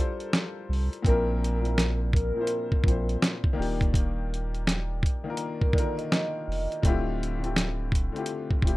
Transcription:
0.00 1.07 G3 loud
0.00 1.06 D4 medium
0.00 1.07 E4 medium
0.00 1.06 F4 medium
0.00 1.07 A4 loud
0.00 1.07 A#4 loud
0.00 0.93 C5 medium
0.20 closed hi-hat soft
0.33 finger snap medium
0.33 snare loud
0.33 closed hi-hat medium
0.69 0.89 C2 medium
0.69 open hi-hat soft
0.93 closed hi-hat soft
1.02 2.32 A#1 medium
1.02 1.51 A#2 loud
1.02 1.52 F3 loud
1.02 1.52 C4 loud
1.02 1.53 D4 medium
1.02 2.10 A#4 loud
1.02 kick loud
1.02 closed hi-hat medium
1.07 1.54 E4 medium
1.07 1.54 A#4 loud
1.44 closed hi-hat medium
1.60 2.19 A#2 medium
1.60 2.20 F3 medium
1.60 2.20 C4 medium
1.60 2.21 D4 medium
1.65 2.22 E4 medium
1.65 2.22 A#4 medium
1.65 closed hi-hat soft
1.78 finger snap medium
1.78 snare loud
1.78 closed hi-hat medium
2.13 3.18 A#4 medium
2.13 kick loud
2.13 closed hi-hat medium
2.35 2.78 A#2 medium
2.35 2.79 F3 medium
2.35 2.79 C4 medium
2.35 2.80 D4 medium
2.40 2.81 E4 medium
2.40 2.81 C5 medium
2.47 closed hi-hat medium
2.72 kick medium
2.84 3.17 A#1 medium
2.84 3.57 A#2 medium
2.84 3.58 F3 medium
2.84 3.58 C4 medium
2.84 kick loud
2.88 3.55 D4 medium
2.88 3.60 E4 medium
2.88 3.60 C5 medium
2.88 closed hi-hat medium
3.09 closed hi-hat soft
3.22 finger snap medium
3.22 snare loud
3.22 closed hi-hat medium
3.44 kick medium
3.53 4.79 D#3 loud
3.53 4.80 A#3 loud
3.53 4.81 D4 loud
3.58 5.07 D#1 loud
3.58 4.81 F4 medium
3.58 4.82 G4 loud
3.62 open hi-hat soft
3.81 kick medium
3.81 closed hi-hat soft
3.94 kick loud
3.94 closed hi-hat medium
4.34 closed hi-hat medium
4.55 closed hi-hat soft
4.67 finger snap medium
4.67 snare loud
4.67 closed hi-hat medium
5.03 kick medium
5.03 closed hi-hat medium
5.24 5.67 D#3 medium
5.24 5.68 A#3 medium
5.24 5.69 D4 medium
5.29 5.70 F4 medium
5.29 5.70 A#4 loud
5.37 closed hi-hat medium
5.61 5.74 A#4 medium
5.61 kick loud
5.73 6.71 D3 medium
5.73 6.69 D#3 medium
5.73 6.70 A#3 medium
5.73 5.96 D5 medium
5.73 kick loud
5.78 6.72 F4 medium
5.78 6.72 A#4 loud
5.78 closed hi-hat medium
5.97 6.79 D#5 medium
5.97 closed hi-hat soft
6.12 finger snap medium
6.12 snare loud
6.12 closed hi-hat medium
6.48 6.68 F1 medium
6.48 open hi-hat soft
6.72 closed hi-hat soft
6.82 8.11 D1 medium
6.82 7.30 D3 loud
6.82 7.31 A3 loud
6.82 7.32 C4 loud
6.82 7.32 E4 loud
6.82 kick loud
6.82 closed hi-hat medium
6.87 7.33 F4 loud
6.87 7.33 G4 loud
7.23 closed hi-hat medium
7.40 7.98 D3 medium
7.40 7.99 A3 medium
7.40 7.99 C4 medium
7.40 8.00 E4 medium
7.44 8.00 F4 medium
7.44 8.01 G4 medium
7.44 closed hi-hat soft
7.56 finger snap medium
7.56 snare loud
7.56 closed hi-hat medium
7.92 kick medium
7.92 closed hi-hat medium
8.12 8.56 D3 medium
8.12 8.57 A3 medium
8.12 8.57 C4 medium
8.12 8.58 E4 medium
8.12 closed hi-hat soft
8.17 8.59 F4 medium
8.17 8.59 G4 loud
8.26 closed hi-hat medium
8.51 kick medium
8.61 8.76 D1 medium
8.61 8.76 D3 medium
8.61 8.76 A3 medium
8.61 8.76 C4 medium
8.61 8.76 E4 medium
8.61 kick loud
8.66 8.76 F4 medium
8.66 8.76 G4 loud
8.66 closed hi-hat medium

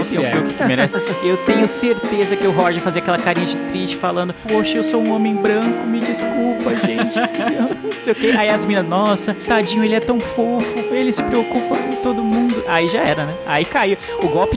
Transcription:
0.00 0.48 G#2 medium
0.32 0.48 F3 medium
0.32 0.49 G#3 medium
0.32 0.49 C#4 medium
0.49 1.05 G2 medium
0.49 kick soft
0.49 ride medium
0.93 1.13 A#4 loud
1.06 1.62 F2 medium
1.06 kick soft
1.06 hi-hat pedal medium
1.06 ride medium
1.11 1.48 C5 loud
1.46 1.63 G3 medium
1.46 1.63 A#3 medium
1.46 1.63 C4 medium
1.46 1.63 C#4 medium
1.46 1.64 E4 medium
1.46 1.69 A4 loud
1.46 ride soft
1.64 2.19 E2 medium
1.64 2.06 A#4 medium
1.64 kick soft
1.64 ride medium
2.03 2.26 G#4 medium
2.03 snare soft
2.21 2.57 C2 medium
2.21 2.63 G4 medium
2.21 kick soft
2.21 hi-hat pedal medium
2.21 ride medium
2.40 snare soft
2.59 2.68 C2 soft
2.59 2.82 F4 medium
2.59 snare soft
2.59 ride soft
2.78 3.33 C#2 medium
2.78 3.36 E4 medium
2.78 kick soft
2.78 ride medium
3.17 snare soft
3.35 3.90 A#1 medium
3.35 3.92 E3 medium
3.35 3.93 A#3 medium
3.35 3.93 C#4 medium
3.35 kick soft
3.35 hi-hat pedal medium
3.35 ride medium
3.92 4.47 C2 medium
3.92 kick soft
3.92 ride soft
4.49 5.04 D2 medium
4.49 kick soft
4.49 hi-hat pedal medium
4.49 ride medium
4.53 5.10 D#4 medium
4.88 ride soft
5.05 5.61 D#2 medium
5.05 5.61 G4 medium
5.05 kick soft
5.05 ride soft
5.44 snare soft
5.62 6.18 F2 medium
5.62 6.20 F3 soft
5.62 6.21 A#3 soft
5.62 6.21 D#4 soft
5.62 kick soft
5.62 hi-hat pedal medium
5.62 ride medium
5.67 5.83 F4 medium
6.01 7.71 E4 medium
6.01 snare soft
6.01 ride soft
6.19 6.75 G2 medium
6.19 7.81 G3 soft
6.19 7.82 A#3 medium
6.19 7.82 E4 soft
6.19 kick soft
6.19 ride soft
6.59 snare soft
6.76 7.32 A#2 medium
6.76 kick soft
6.76 hi-hat pedal soft
6.76 ride medium
7.34 7.90 C3 medium
7.34 kick soft
7.34 ride soft
7.91 8.47 A#2 medium
7.91 kick soft
7.91 hi-hat pedal soft
7.91 ride medium
8.30 ride soft
8.48 8.85 G#2 medium
8.48 10.10 F3 medium
8.48 10.10 A#3 medium
8.48 10.10 D#4 medium
8.48 10.10 G#4 medium
8.48 kick soft
8.48 ride soft
8.88 8.97 G#2 soft
9.05 9.61 G2 medium
9.05 kick soft
9.05 hi-hat pedal medium
9.05 ride medium
9.44 9.65 G#4 medium
9.44 ride soft
9.62 10.18 F2 medium
9.62 10.23 A#4 medium
9.62 kick soft
9.62 ride soft
10.02 kick medium
10.02 ride soft
10.20 10.76 D#2 medium
10.20 10.58 C5 medium
10.20 kick soft
10.20 hi-hat pedal soft
10.20 ride soft
10.59 11.14 G#4 medium
10.59 snare soft
10.59 ride soft
10.77 11.33 D2 medium
10.77 kick soft
10.77 ride medium
11.16 11.34 D3 medium
11.16 11.34 G#3 medium
11.16 11.34 C4 medium
11.16 11.35 F4 medium
11.16 11.34 F4 medium
11.16 kick soft
11.34 11.90 C2 medium
11.34 11.76 F4 medium
11.34 kick soft
11.34 hi-hat pedal soft
11.34 ride medium
11.54 snare soft
11.73 11.91 G3 soft
11.73 11.91 B3 medium
11.73 11.91 F4 medium
11.73 12.46 G4 medium
11.73 11.92 G#4 medium
11.73 snare soft
11.73 ride soft
11.91 12.48 G1 medium
11.91 kick soft
11.91 ride soft
12.31 snare soft
12.49 13.05 B1 medium
12.49 13.04 B4 medium
12.49 kick soft
12.49 hi-hat pedal medium
12.49 ride medium
12.88 ride soft
13.06 13.62 C2 medium
13.06 13.62 C5 medium
13.06 kick soft
13.06 ride medium
13.64 14.20 A#1 medium
13.64 kick soft
13.64 hi-hat pedal soft
13.64 ride medium
14.03 ride soft
14.08 14.20 A#4 medium
14.19 14.53 A1 medium
14.19 14.23 G4 medium
14.19 kick soft
14.19 ride soft
14.26 14.53 A4 medium

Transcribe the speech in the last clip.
Esse tem um é. Fiuk que merece. Eu tenho certeza que o Roger fazia aquela carinha de triste falando: Poxa, eu sou um homem branco, me desculpa, gente. Não sei o quê. Aí as minas, nossa, tadinho, ele é tão fofo, ele se preocupa com todo mundo. Aí já era, né? Aí caiu. O golpe